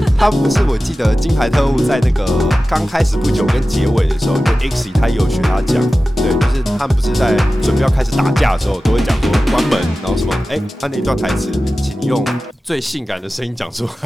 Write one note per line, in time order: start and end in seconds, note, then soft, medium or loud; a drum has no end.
0.07 0.18 C#2 loud
0.07 kick loud
0.07 closed hi-hat medium
0.20 cross-stick medium
0.20 closed hi-hat soft
0.32 0.52 C#3 medium
0.32 0.51 E3 medium
0.32 0.51 G#3 medium
0.32 0.51 B3 medium
0.32 0.51 D#4 medium
0.32 0.52 F#4 medium
0.32 open hi-hat loud
0.32 tambourine loud
0.45 cross-stick medium
0.45 closed hi-hat soft
0.56 0.67 B2 loud
0.56 kick loud
0.56 clap loud
0.56 closed hi-hat medium
0.69 closed hi-hat soft
0.80 0.91 B1 loud
0.80 open hi-hat loud
0.80 tambourine medium
0.94 closed hi-hat soft
0.94 tambourine soft
1.05 1.18 D#3 loud
1.05 1.18 A3 medium
1.05 1.18 B3 medium
1.05 1.18 C#4 medium
1.05 1.18 F#4 loud
1.05 kick loud
1.05 closed hi-hat medium
1.18 closed hi-hat soft
1.29 1.42 D#3 medium
1.29 1.42 A3 medium
1.29 1.42 B3 medium
1.29 1.42 C#4 medium
1.29 1.43 F#4 medium
1.29 kick medium
1.29 open hi-hat loud
1.42 1.51 B2 soft
1.42 closed hi-hat soft
1.42 tambourine soft
1.53 1.87 B2 loud
1.53 1.67 D#3 medium
1.53 1.67 A3 medium
1.53 1.67 B3 medium
1.53 1.67 C#4 medium
1.53 1.67 F#4 medium
1.53 kick loud
1.53 clap loud
1.53 closed hi-hat medium
1.67 closed hi-hat soft
1.77 1.91 D#3 loud
1.77 1.91 A3 medium
1.77 1.91 B3 medium
1.77 1.91 C#4 medium
1.77 1.91 F#4 loud
1.77 open hi-hat loud
1.77 tambourine medium
1.91 closed hi-hat soft
1.91 tambourine soft
2.02 2.13 E2 loud
2.02 kick loud
2.02 closed hi-hat medium
2.02 shaker soft
2.16 cross-stick medium
2.16 closed hi-hat soft
2.16 shaker soft
2.27 2.47 E1 medium
2.27 2.46 E3 medium
2.27 2.46 G#3 medium
2.27 2.47 B3 medium
2.27 2.47 D#4 medium
2.27 2.47 F#4 loud
2.27 open hi-hat loud
2.27 tambourine loud
2.27 shaker medium
2.40 cross-stick medium
2.40 closed hi-hat soft
2.40 tambourine soft
2.40 shaker soft
2.51 2.62 B1 loud
2.51 kick loud
2.51 clap loud
2.51 closed hi-hat medium
2.51 shaker soft
2.64 closed hi-hat soft
2.64 tambourine soft
2.64 shaker soft
2.75 2.86 G#2 loud
2.75 open hi-hat loud
2.75 tambourine medium
2.75 shaker medium
2.89 closed hi-hat soft
2.89 tambourine soft
2.89 shaker soft
3.00 kick loud
3.00 cross-stick medium
3.00 closed hi-hat medium
3.00 shaker soft
3.13 3.34 F#3 medium
3.13 3.34 G#3 medium
3.13 3.34 B3 medium
3.13 3.35 D#4 medium
3.13 3.35 F#4 medium
3.13 closed hi-hat soft
3.13 shaker soft
3.24 3.35 G#1 medium
3.24 open hi-hat loud
3.24 tambourine medium
3.24 shaker medium
3.37 3.70 F#3 medium
3.37 3.71 G#3 medium
3.37 3.71 B3 medium
3.37 3.71 D#4 medium
3.37 3.71 F#4 medium
3.37 closed hi-hat soft
3.37 shaker soft
3.49 3.60 G#1 medium
3.49 kick loud
3.49 clap loud
3.49 closed hi-hat medium
3.49 shaker soft
3.62 closed hi-hat soft
3.62 shaker soft
3.73 3.93 C#2 medium
3.73 3.86 E3 medium
3.73 3.86 G#3 medium
3.73 3.86 B3 medium
3.73 3.86 D#4 medium
3.73 3.86 F#4 medium
3.73 open hi-hat loud
3.73 tambourine loud
3.73 shaker medium
3.86 closed hi-hat soft
3.86 tambourine soft
3.86 shaker soft
3.98 4.08 C#2 loud
3.98 kick loud
3.98 closed hi-hat loud
3.98 shaker soft
4.11 cross-stick medium
4.11 closed hi-hat soft
4.11 tambourine soft
4.11 shaker soft
4.22 4.42 C#3 medium
4.22 4.41 E3 medium
4.22 4.42 G#3 medium
4.22 4.42 B3 medium
4.22 4.42 D#4 medium
4.22 4.42 F#4 medium
4.22 open hi-hat loud
4.22 tambourine medium
4.22 shaker medium
4.35 cross-stick medium
4.35 closed hi-hat soft
4.35 tambourine soft
4.35 shaker soft
4.46 4.57 B2 loud
4.46 kick loud
4.46 clap loud
4.46 closed hi-hat medium
4.46 shaker soft
4.60 closed hi-hat soft
4.60 tambourine soft
4.60 shaker soft
4.70 4.82 B1 loud
4.70 open hi-hat loud
4.70 tambourine medium
4.70 shaker medium
4.83 closed hi-hat soft
4.83 tambourine soft
4.83 shaker soft
4.95 5.08 D#3 loud
4.95 5.08 A3 medium
4.95 5.08 B3 medium
4.95 5.08 C#4 medium
4.95 5.08 F#4 loud
4.95 kick loud
4.95 closed hi-hat medium
4.95 shaker soft
5.07 5.17 B2 soft
5.07 closed hi-hat soft
5.07 tambourine soft
5.07 shaker soft
5.19 5.30 B2 loud
5.19 5.32 D#3 medium
5.19 5.32 A3 medium
5.19 5.33 B3 medium
5.19 5.33 C#4 medium
5.19 5.33 F#4 medium
5.19 kick medium
5.19 open hi-hat loud
5.19 tambourine loud
5.19 shaker medium
5.33 5.42 F#2 loud
5.33 closed hi-hat soft
5.33 tambourine soft
5.33 shaker soft
5.43 5.57 D#3 medium
5.43 5.57 A3 medium
5.43 5.57 B3 medium
5.43 5.57 C#4 medium
5.43 5.57 F#4 medium
5.43 kick loud
5.43 clap loud
5.43 closed hi-hat medium
5.43 shaker soft
5.57 closed hi-hat soft
5.57 tambourine soft
5.57 shaker soft
5.68 5.88 B2 loud
5.68 5.81 D#3 medium
5.68 5.81 A3 medium
5.68 5.81 B3 medium
5.68 5.81 C#4 medium
5.68 5.81 F#4 loud
5.68 open hi-hat loud
5.68 tambourine medium
5.68 shaker medium
5.81 closed hi-hat soft
5.81 tambourine soft
5.81 shaker soft
5.93 6.03 E2 loud
5.93 kick loud
5.93 closed hi-hat loud
5.93 tambourine soft
5.93 shaker medium
6.06 cross-stick medium
6.06 closed hi-hat soft
6.06 tambourine soft
6.06 shaker soft
6.17 6.37 E1 medium
6.17 6.36 E3 loud
6.17 6.36 G#3 medium
6.17 6.37 B3 medium
6.17 6.37 D#4 medium
6.17 6.37 F#4 loud
6.17 open hi-hat loud
6.17 tambourine medium
6.17 shaker medium
6.30 cross-stick medium
6.30 closed hi-hat soft
6.30 tambourine soft
6.30 shaker soft
6.41 6.52 B1 loud
6.41 kick loud
6.41 clap loud
6.41 closed hi-hat medium
6.41 tambourine medium
6.41 shaker soft
6.55 closed hi-hat soft
6.55 tambourine soft
6.55 shaker soft
6.66 6.77 G#2 loud
6.66 open hi-hat loud
6.66 tambourine medium
6.66 shaker medium
6.79 closed hi-hat soft
6.79 tambourine soft
6.79 shaker soft
6.90 kick loud
6.90 cross-stick medium
6.90 closed hi-hat medium
6.90 tambourine soft
6.90 shaker soft
7.03 7.25 F#3 medium
7.03 7.25 G#3 medium
7.03 7.25 B3 medium
7.03 7.25 D#4 medium
7.03 7.25 F#4 loud
7.03 closed hi-hat soft
7.03 tambourine soft
7.03 shaker soft
7.14 7.25 G#1 medium
7.14 open hi-hat loud
7.14 tambourine medium
7.14 shaker medium
7.27 7.61 F#3 medium
7.27 7.61 G#3 medium
7.27 7.61 B3 medium
7.27 7.61 D#4 medium
7.27 7.61 F#4 medium
7.27 closed hi-hat soft
7.27 tambourine soft
7.27 shaker soft
7.39 7.50 G#1 medium
7.39 kick loud
7.39 clap loud
7.39 closed hi-hat medium
7.39 shaker soft
7.52 closed hi-hat soft
7.52 tambourine soft
7.52 shaker soft
7.63 7.84 C#2 medium
7.63 7.76 E3 medium
7.63 7.76 G#3 medium
7.63 7.76 B3 medium
7.63 7.76 D#4 medium
7.63 7.76 F#4 medium
7.63 open hi-hat loud
7.63 tambourine medium
7.63 shaker medium
7.76 closed hi-hat soft
7.76 tambourine soft
7.76 shaker soft
7.88 7.99 C#2 loud
7.88 kick loud
7.88 closed hi-hat loud
7.88 tambourine medium
7.88 shaker soft
8.00 cross-stick medium
8.00 closed hi-hat soft
8.00 tambourine soft
8.00 shaker soft
8.12 8.32 C#3 medium
8.12 8.32 E3 medium
8.12 8.32 G#3 medium
8.12 8.32 B3 medium
8.12 8.32 D#4 medium
8.12 8.32 F#4 medium
8.12 open hi-hat loud
8.12 tambourine medium
8.12 shaker medium
8.25 cross-stick medium
8.25 closed hi-hat soft
8.25 tambourine soft
8.25 shaker soft
8.36 8.47 B2 loud
8.36 kick loud
8.36 clap loud
8.36 closed hi-hat loud
8.36 tambourine medium
8.36 shaker soft
8.49 closed hi-hat soft
8.49 tambourine soft
8.49 shaker soft
8.61 8.72 B1 loud
8.61 open hi-hat loud
8.61 tambourine loud
8.61 shaker medium
8.74 closed hi-hat soft
8.74 tambourine soft
8.74 shaker soft
8.85 8.98 D#3 loud
8.85 8.98 A3 medium
8.85 8.98 B3 medium
8.85 8.98 C#4 medium
8.85 8.99 F#4 loud
8.85 kick loud
8.85 snare medium
8.85 closed hi-hat medium
8.85 tambourine medium
8.85 shaker soft
8.98 9.08 B1 soft
8.98 snare medium
8.98 closed hi-hat soft
8.98 shaker soft
9.09 9.25 B1 loud
9.09 kick medium
9.09 snare medium
9.09 open hi-hat loud
9.09 tambourine medium
9.09 shaker medium
9.22 9.32 F#2 loud
9.22 9.81 D#3 medium
9.22 9.81 A3 medium
9.22 9.82 B3 medium
9.22 9.82 C#4 medium
9.22 9.82 F#4 medium
9.22 snare medium
9.22 closed hi-hat soft
9.22 shaker soft
9.34 kick loud
9.34 snare medium
9.34 clap loud
9.34 closed hi-hat loud
9.34 shaker soft
9.47 snare medium
9.47 closed hi-hat soft
9.47 shaker soft
9.58 snare loud
9.58 open hi-hat loud
9.58 tambourine loud
9.58 shaker medium
9.71 snare medium
9.71 closed hi-hat soft
9.71 shaker soft
9.83 9.94 E2 medium
9.83 10.55 G#4 medium
9.83 10.55 D#5 medium
9.83 10.55 E5 medium
9.83 closed hi-hat medium
9.83 shaker soft
9.96 closed hi-hat soft
9.96 shaker soft
10.07 10.28 E1 medium
10.07 10.27 E3 medium
10.07 10.27 G#3 medium
10.07 10.27 B3 medium
10.07 10.27 D#4 medium
10.07 10.27 F#4 medium
10.07 closed hi-hat medium
10.20 closed hi-hat soft
10.20 shaker medium
10.31 10.43 B1 medium
10.31 clap loud
10.31 closed hi-hat medium
10.31 shaker soft
10.45 closed hi-hat soft
10.45 shaker soft
10.56 10.67 G#2 medium
10.56 11.53 B3 medium
10.56 11.53 G#4 medium
10.56 12.49 F#5 medium
10.56 closed hi-hat soft
10.69 closed hi-hat soft
10.69 shaker medium
10.80 closed hi-hat medium
10.80 shaker soft
10.94 11.15 F#3 medium
10.94 11.15 G#3 medium
10.94 11.15 B3 medium
10.94 11.15 D#4 medium
10.94 11.15 F#4 medium
10.94 closed hi-hat soft
10.94 shaker soft
11.05 11.16 G#1 medium
11.05 closed hi-hat medium
11.18 11.51 F#3 medium
11.18 11.51 G#3 medium
11.18 11.51 B3 medium
11.18 11.51 D#4 medium
11.18 11.51 F#4 medium
11.18 closed hi-hat soft
11.18 shaker medium
11.29 11.40 G#1 medium
11.29 clap loud
11.29 closed hi-hat medium
11.29 shaker soft
11.42 closed hi-hat soft
11.42 shaker soft
11.53 11.74 C#2 medium
11.53 11.66 E3 medium
11.53 11.67 G#3 medium
11.53 11.67 B3 medium
11.53 11.67 D#4 medium
11.53 12.50 E4 medium
11.53 11.67 F#4 medium
11.53 12.50 B4 medium
11.53 12.51 D#5 medium
11.53 closed hi-hat medium
11.67 closed hi-hat soft
11.67 shaker medium
11.78 11.89 C#2 medium
11.78 closed hi-hat medium
11.78 shaker medium
11.91 closed hi-hat soft
11.91 shaker soft
12.02 12.23 C#3 medium
12.02 12.22 E3 medium
12.02 12.22 G#3 medium
12.02 12.22 B3 medium
12.02 12.22 D#4 medium
12.02 12.22 F#4 medium
12.02 closed hi-hat medium
12.16 closed hi-hat soft
12.16 shaker medium
12.27 12.38 B2 loud
12.27 clap loud
12.27 closed hi-hat medium
12.27 shaker soft
12.40 closed hi-hat soft
12.40 shaker soft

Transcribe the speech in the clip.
他不是我记得金牌特务在那个刚开始不久跟结尾的时候，就 X 他也有学他讲，对，就是他们不是在准备要开始打架的时候，都会讲说关门，然后什么，哎，他那一段台词，请你用。最性感的声音讲出